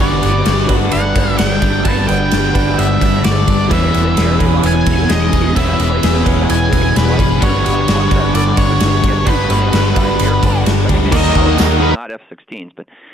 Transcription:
0.00 G1 G2 D3 G3 B3 D4 F#4 B4 D5
0.23 G1 B3, ride
0.46 G1 F#4, snare, ride
0.68 G1 G3 D4 F#4 B4, kick, ride
0.91 G1 B3 F#5, ride
1.15 G1 D4, kick, ride
1.38 G1 F#5, snare, ride
1.49 G5
1.60 G1 G2 D3 G3 D4, kick, ride
1.84 G1 G2 D3 G3 B3 D4 F#4 A5, kick, ride
1.88 B4
2.07 G1 B3 G5, ride
2.31 G1, snare, ride
2.54 G1 G3 D4 F#4 B4, kick, ride
2.77 G1 B3 E5, ride
3.00 G1 D4, kick, ride
3.24 G1 F#4 D5, snare, ride
3.47 G1 G2 D3 G3 D4, kick, ride
3.69 E1 E2 B2 E3 G#3 B3 C#4 B4 E5, kick, ride
3.94 E1 B3, ride
4.17 E1 G#4, snare, ride
4.39 E1 E2 E3 G#3 B3 C#4 B4, kick, ride
4.63 E1 B3 G#5, ride
4.86 E1 C#4, kick, ride
5.10 E1 G#4 D#5, snare, ride
5.32 E1 E2 B2 E3 C#4, kick, ride
5.55 E1 E2 B2 E3 G#3 B3 C#4 B4 E5, kick, ride
5.79 E1 B3, ride
6.03 E1 G#4, snare, ride
6.25 E1 E2 E3 G#3 B3 C#4 B4, kick, ride
6.50 E1 B3 G#5, ride
6.73 E1 C#4, kick, ride
6.96 E1 G#4 B4, snare, ride
7.17 F#1 E2 B2 E3 C#4, kick, ride
7.40 G1 G2 D3 G3 B3 D4 F#4 C#5, kick, ride
7.44 B4
7.65 G1 B3, ride
7.88 G1 F#4, snare, ride
8.09 G1 G3 D4 F#4 B4, kick, ride
8.34 G1 B3 D5, ride
8.57 G1 D4 C#5, kick, ride
8.80 G1 F#4, snare, ride
9.02 G1 G2 D3 G3 D4, kick, ride
9.26 G1 G2 D3 G3 B3 D4 F#4 B4, kick, ride
9.50 G1 B3, ride
9.73 G1 F#4, snare, ride
9.95 G1 G3 D4 F#4 B4, kick, ride
10.19 G1 B3, ride
10.43 G1 D4, kick, ride
10.66 G1 F#4, snare, ride
10.87 D2 G2 D3 G3 D4, kick, ride
11.10 D#2 D#3 F#3 A#3 D#4 F#4 A#4 D#5 F#5 D#6, kick, crash
11.15 A#4
11.34 D#2 D#3 A#3 D#4, kick
11.57 D#2 D#3 F#3 A#3 D#4 F#4, snare, tambourine, crash
11.61 A#4
11.80 D#3 A#3 D#4 F#4 A#4 B4
11.85 D#4

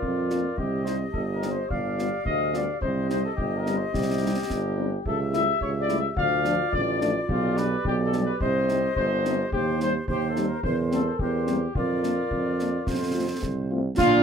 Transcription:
Already playing: F4 A#4 D5
0.02 F2, concert bass drum
0.30 A#3 D4 F4, snare
0.57 C2 G4 D#5, concert bass drum
0.84 G3 C4 D#4 C5, snare
1.13 G1 A4, concert bass drum
1.32 A#4
1.42 G3 C4 D#4, snare
1.51 C5
1.68 G1 D5 F5, concert bass drum
1.99 G3 B3 F4, snare
2.25 D2 D#5, concert bass drum
2.53 G3 B3 F4 D5, snare
2.80 C2 G4 C5 D#5, concert bass drum
3.09 G3 C4 D#4 C5, snare
3.23 A4
3.37 G1 G4, concert bass drum
3.57 A#4
3.66 G3 C4 D#4, snare
3.76 C5
3.93 C2 G4, concert bass drum, snare
4.22 G3 C4 D#4
4.50 G1, concert bass drum, snare
4.77 G3 C4 D#4
5.05 C#2 G4 A4 E5, concert bass drum
5.33 G3 A3 E4 E5, snare
5.60 C#2 C#5, concert bass drum
5.81 D5
5.89 G3 A3 E4, snare
5.98 E5
6.16 D2 F4 D5 F5, concert bass drum
6.45 F3 A3 D4, snare
6.72 A1 D5, concert bass drum
7.01 F3 A3 D4, snare
7.29 B1 F4 G4, concert bass drum
7.57 G3 D4 B4, snare
7.85 B1 G4, concert bass drum
8.05 A4
8.13 G3 D4, snare
8.24 B4
8.40 C2 C5 D#5, concert bass drum
8.69 G3 C4 D#4, snare
8.96 G1 C5, concert bass drum
9.25 G3 C4 D#4, snare
9.52 D#2 G4 C5, concert bass drum
9.80 G3 C4 D#4 C5, snare
10.08 D#2 G4 C5, concert bass drum
10.28 A4
10.36 G3 C4 D#4, snare
10.46 A#4
10.63 E2 A#4 C5, concert bass drum
10.91 G3 A#3 C4 A4, snare
11.19 E2 G4 A#4 C5, concert bass drum
11.47 G3 A#3 C4, snare
11.74 F2 F4 A#4 D5, concert bass drum
12.02 A#3 D4, snare
12.31 F2, concert bass drum
12.59 A#3 D4, snare
12.87 F2 A4 C5, concert bass drum, snare
13.15 A3 C4 F4
13.42 C2, concert bass drum, snare
13.72 A3 C4 F4
13.97 A#2 D4 F4 F5, concert bass drum, snare, crash

